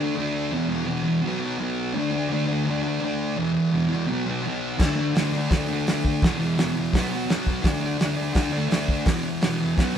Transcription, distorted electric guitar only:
Already playing: D3 D4
0.03 A3
0.15 D3 A3
0.20 D4
0.51 E2 B2
0.56 E3
0.69 E3
0.74 B2
0.86 E2 B2
0.90 E3
1.04 E3
1.09 B2
1.22 B2 F#3
1.28 B3
1.40 B3
1.45 F#3
1.57 B2 F#3
1.63 B3
1.93 D3 A3
1.99 D4
2.12 D4
2.17 A3
2.30 D3 A3
2.34 D4
2.48 D4
2.53 A3
2.65 D3 A3
2.70 D4
2.83 D4
2.88 A3
3.01 D3 A3
3.05 D4
3.36 E2 B2
3.41 E3
3.53 E3
3.59 B2
3.71 E2 B2
3.76 E3
3.89 E3
3.95 B2
4.07 B2 F#3
4.12 B3
4.26 B3
4.30 F#3
4.43 B2 F#3
4.48 B3
4.79 D3 A3
4.83 D4
4.96 D4
5.01 A3
5.15 D3 A3
5.19 D4
5.33 D4
5.38 A3
5.51 D3 A3
5.56 D4
5.68 D4
5.73 A3
5.87 D3 A3
5.92 D4
6.22 E2 B2
6.27 E3
6.39 E3
6.44 B2
6.58 E2 B2
6.63 E3
6.75 E3
6.80 B2
6.93 B2 F#3
6.98 B3
7.10 B3
7.15 F#3
7.26 B2 F#3
7.32 B3
7.63 D3 A3
7.68 D4
7.80 D4
7.86 A3
7.98 D3 A3
8.03 D4
8.16 D4
8.21 A3
8.33 D3 A3
8.38 D4
8.52 D4
8.57 A3
8.69 D3 A3
8.74 D4
9.06 E2 B2
9.10 E3
9.24 E3
9.29 B2
9.42 E2 B2
9.48 E3
9.59 E3
9.65 B2
9.77 B2 F#3
9.82 B3

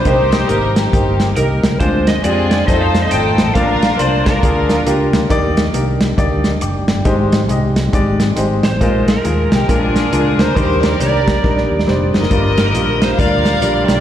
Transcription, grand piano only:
0.05 C3 A#3 D#4 G4 C5
0.49 A#3 D#4 G4 C5
0.93 A#3 D#4 G4 C5
1.37 A#3 D#4 G4 D#5
1.80 D3 G#3 D4 F4 C5
2.23 G#3 D4 F4 G4
2.67 A3 D#4 F4 C5
3.11 A3 D#4 F4 D#5
3.55 A#2 A#3 D4 F4 D5
3.98 A#3 D4 F4 D5
4.42 A#3 D4 F4 G#4
4.86 A#3 D4 F4 G4
5.29 D#3 A#3 D#4 G4 D5
5.73 A#3 D#4 G4 A#4
6.17 A#3 D#4 G4 D5
6.62 G5 D6
6.88 D5 G5
7.05 G#2 G#3 D#4 G4 C5
7.48 G#3 D#4 G4 D#5
7.93 G#3 D#4 G4 D5
8.36 G#3 D#4 G4 C5
8.81 A#2 G#3 D#4 F4 A#4
9.24 G#3 D#4 F4 G#4
9.68 A#2 G#3 D4 F4 A#4
10.12 G#3 D4 F4 A#4
10.55 D#3 G3 D4 D#4 A#4
10.99 G3 D4 D#4 A#4
11.43 G3 D4 D#4 A#4
11.87 G3 D4 D#4 C5
12.30 G2 G3 D4 F4 A#4
12.74 G3 D4 F4 A#4
13.17 G3 D4 F4 A#4
13.61 G3 D4 F4 A#4

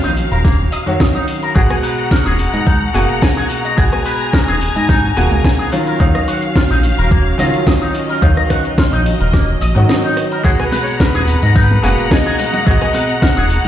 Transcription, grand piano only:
Already playing: D#3 F#3 C#4 F5
0.86 D#3 F#3 C#4 F#4
1.55 B2 G#3 F#4
2.94 B2 G#3 A#3 F#4
3.77 B2 G#3 F#4
5.16 B2 G#3 A#3 F#4
5.72 D#3 F#3 C#4 F4
5.99 D#3 F#3 C#4 F5
7.38 D#3 F#3 C#4 F4
8.21 D#3 F#3 C#4 F5
9.75 D#3 F#3 C#4 F#4
10.43 B2 G#3 F#4
11.82 B2 G#3 A#3 F#4
12.66 B2 G#3 F#4

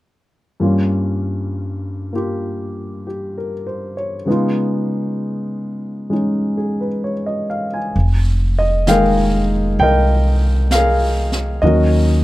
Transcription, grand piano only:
0.60 G2 G3 A#3 C#4 F4
2.13 A#3 F4 G4
3.07 G4
3.38 A#4
3.67 C5
3.97 C#5
4.25 C#3 G#3 B3
4.30 D#4 F4
6.10 G#3 C#4 D#4
6.57 G#4
6.81 B4
7.04 C#5
7.26 D#5
7.50 F5
7.74 G#5
8.59 D#5
8.87 D#3 G#3 A#3 G#4 A#4 F5 G5
9.80 A#4 D#5 G5
10.72 G#4 A#4 F5
11.62 D#3 F#3 C#4 F#4 A#4 D#5

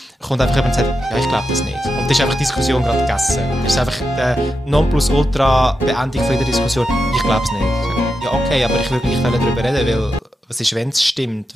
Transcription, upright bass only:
0.40 F1
1.13 C2
1.85 F1
2.56 C2
3.29 F1
4.00 C2
4.73 F1
5.44 G1
5.81 G#1
6.16 A#1
6.88 F1
7.60 A#1
8.32 F1
9.04 F1
9.76 C2

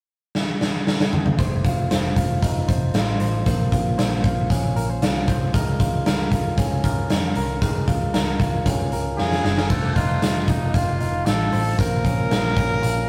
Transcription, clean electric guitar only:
1.39 A3 C5
1.65 F4
1.91 C5
2.16 F4
2.43 D#4
2.68 C5
2.95 F4
3.20 C5
3.46 A#3 C5
3.72 F4
3.98 C5
4.24 F4
4.50 C#4
4.76 A#4
4.89 C5
5.02 F4
5.28 C5
5.54 G#3 A#4
5.80 F4
6.06 A#4
6.32 F4
6.58 C#4
6.84 A#4
7.10 D#4
7.23 F4
7.36 A#4
7.62 G#3 A#4
7.88 F4
8.14 A#4
8.41 F4
8.66 C#4
8.93 A#4
9.19 F4
9.45 G#4
9.58 A#4
9.70 A3 C5
9.97 D#4
10.23 F4
10.49 D#4
10.75 F4
11.00 D#4
11.26 F4
11.53 C5
11.79 A#3 C5
12.05 C#4
12.31 F4
12.57 C#4
12.83 F4

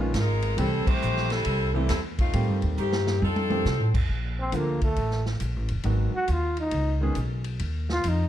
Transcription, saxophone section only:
0.17 G#3 D#4 F4 A#4
0.59 G3 C4 E4 A4
0.87 A3 E4 G4 C5
1.31 G3 C4 E4 A4
1.74 E3 A3 C4 G4
1.88 G3 C4 E4 A4
2.19 A3 C4 D#4 F4
2.79 D#3 A3 C4 G4
3.22 F3 C4 D#4 A4

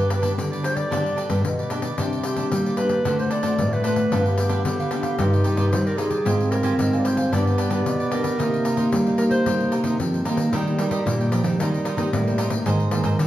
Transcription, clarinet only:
Already playing: B4
0.64 C5
0.76 D5
2.25 G4
2.77 B4
3.19 C5
3.32 D5
3.73 B4
3.84 B4
4.27 G4
4.38 G4
5.72 C5
5.86 A#4
5.97 G#4
6.51 A#4
6.99 D5
7.05 C5
7.33 D5
7.59 D5
8.12 A#4
9.18 A#4
9.31 C5

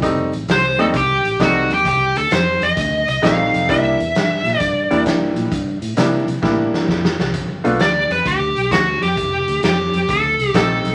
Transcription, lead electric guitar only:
0.51 C5
0.80 A4
0.97 G4
1.43 F#4
1.74 G4
1.88 G4
2.18 A4
2.32 C5
2.63 D#5
3.09 D#5
3.24 F5
3.70 E5
4.60 D5
7.81 D5
8.12 B4
8.27 G4
8.72 F#4
9.03 G4
9.65 G4
10.10 A4
10.56 A4

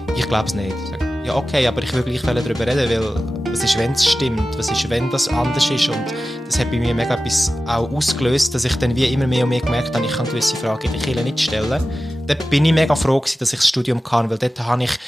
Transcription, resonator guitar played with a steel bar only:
0.08 A#4
0.70 A#4
1.00 D#4
3.45 F4
3.60 G4
4.06 A#4
4.37 A4
4.68 G4
5.00 F4
5.29 D#4
5.44 D4
5.91 C4
6.06 A#3
6.53 D#4
6.85 F4
7.00 G4
9.35 A#4
9.67 D5
9.97 C5
10.27 A#4
10.42 A4

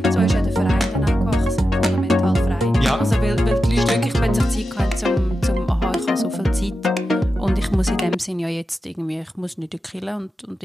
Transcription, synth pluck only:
0.04 A#3 D#4 F#4 C#5
0.30 A#3 D#4 F#4 C#5
0.69 A#3 D#4 F#4 C#5
1.07 A#3 D#4 F#4 A#4
1.33 A#3 D#4 F#4 C#5
1.72 A#3 D#4 F#4 C#5
2.10 A#3 D#4 F#4 C#5
2.35 A#3 F4 G#4 C#5
2.75 A#3 F4 G#4 C#5
3.12 A#3 F4 G#4 C#5
3.38 A#3 F4 G#4 C#5
3.77 A#3 F4 G#4 C#5
4.15 A#3 F4 G#4 C5
4.40 A#3 C4 F4 C5
4.79 A#3 C4 F4 D#5
5.05 A#3 C4 F4 C5
5.43 A#3 C4 F4 C5
5.82 A#3 C4 F4 G#4
6.08 A#3 C4 F4 D#5
6.45 F#3 A#3 D#4 A#4
6.85 F#3 A#3 D#4 C5
7.10 F#3 A#3 D#4 A#4
7.48 F#3 A#3 D#4 F4
7.87 F#3 A#3 D#4 G#4

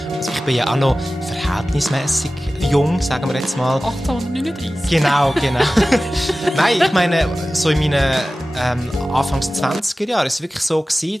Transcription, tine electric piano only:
Already playing: D#3 D#4 F#4 C#5 F5
0.08 D#3 D#4 F#4 C#5
0.12 F5
0.64 D#3 D#4 F#4 C#5 F5
2.60 F#3 C#4 G#4 A#4 F5
3.24 F#3 C#4 G#4 A#4
3.28 C5
5.24 F5 G#5
5.39 F#5 A#5
5.63 A#5 C#6
5.77 D#3 D#4 F#4 C#5 F5
6.40 D#3 D#4 F#4 C#5 F5
6.95 D#3 D#4 F#4 C#5 F5
8.93 F#3 C#4 G#4 A#4 F5
9.55 F#3 C#4 G#4 A#4 D#5
9.66 F5

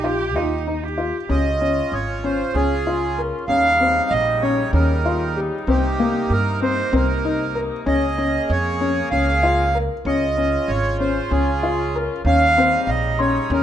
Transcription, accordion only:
Already playing: G4
1.30 D#5
1.93 C#5
2.24 C5
2.55 G#4
3.48 F5
4.10 D#5
4.42 C#5
4.73 A#4
5.68 G4
6.32 A#4
6.62 C5
6.95 A#4
7.87 D#5
8.51 C#5
9.11 F5
10.07 D#5
10.68 C#5
11.00 C5
11.31 G#4
12.26 F5
12.88 D#5
13.20 C#5
13.53 A#4

